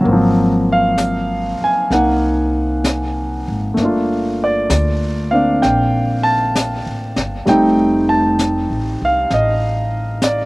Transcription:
0.01 3.74 F#3 soft
0.01 1.89 A#3 medium
0.05 1.56 G#1 medium
0.05 3.78 C4 soft
0.05 brush sweep soft
0.12 3.80 F3 medium
0.72 1.65 F5 medium
0.98 brush sweep soft
0.98 snare soft
0.98 hi-hat pedal medium
1.60 1.93 G#5 medium
1.60 muted upright bass stroke soft
1.91 3.43 C2 medium
1.91 3.76 A#3 soft
1.91 3.79 D#4 soft
1.91 3.44 F#5 medium
1.91 brush sweep soft
1.91 snare soft
2.84 brush sweep soft
2.84 snare soft
2.84 hi-hat pedal soft
3.48 3.75 G#1 medium
3.74 4.66 G1 medium
3.74 7.45 A3 soft
3.74 5.29 A#3 soft
3.74 brush sweep soft
3.74 snare soft
3.82 5.33 D4 soft
3.82 7.51 F4 soft
4.44 5.31 D5 medium
4.70 5.59 D2 medium
4.70 brush sweep soft
4.70 snare soft
4.70 hi-hat pedal soft
5.31 7.46 A#3 soft
5.31 7.47 C4 soft
5.31 7.48 D4 soft
5.31 5.63 F5 medium
5.62 6.82 A#1 medium
5.62 6.27 G5 medium
5.62 brush sweep soft
5.62 snare soft
6.23 7.12 A5 medium
6.56 brush sweep soft
6.56 snare soft
6.56 hi-hat pedal medium
6.86 7.14 A1 soft
7.16 7.45 G1 medium
7.16 snare soft
7.46 8.65 F1 medium
7.46 10.45 G3 soft
7.46 10.45 A3 soft
7.46 10.45 C4 soft
7.46 8.12 G5 medium
7.46 brush sweep soft
7.46 snare soft
7.50 10.45 D#4 medium
8.09 9.04 A5 medium
8.39 brush sweep soft
8.39 snare soft
8.39 hi-hat pedal soft
8.70 8.98 A1 medium
9.02 9.29 C2 medium
9.02 9.33 F5 medium
9.31 10.45 A1 medium
9.31 10.26 D#5 medium
9.31 brush sweep soft
9.31 snare soft
10.22 10.45 D5 medium
10.22 brush sweep soft
10.22 snare soft
10.22 hi-hat pedal medium

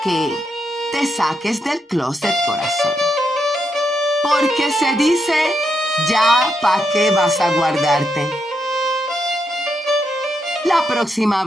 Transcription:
0.00 0.28 A4 medium
0.29 0.46 A#4 medium
0.47 1.77 A#4 loud
2.22 2.57 F5 loud
2.60 2.80 F5 loud
2.79 2.96 D5 loud
2.97 3.19 D5 loud
3.17 3.38 C5 loud
3.36 3.56 D5 loud
3.55 3.73 F5 loud
3.74 4.33 D5 loud
4.31 4.51 C5 loud
4.50 4.69 A#4 loud
4.69 4.90 A4 medium
4.88 4.97 G4 medium
4.98 5.08 C5 medium
5.06 5.46 A#4 loud
5.45 5.65 D5 loud
5.64 6.20 D#5 loud
6.21 6.43 D#5 loud
6.41 6.59 F5 loud
6.60 6.81 D#5 medium
6.79 7.36 D5 loud
7.37 7.72 C5 loud
7.76 7.96 D5 loud
7.94 8.33 C5 loud
8.32 8.53 A#4 medium
8.52 9.08 C5 loud
9.09 9.44 F5 loud
9.48 9.68 F5 loud
9.67 9.85 D5 loud
9.85 10.03 D5 medium
10.04 10.25 C5 medium
10.24 10.43 D5 loud
10.44 10.57 F5 loud
10.55 10.65 D#5 medium
10.63 11.04 D5 loud

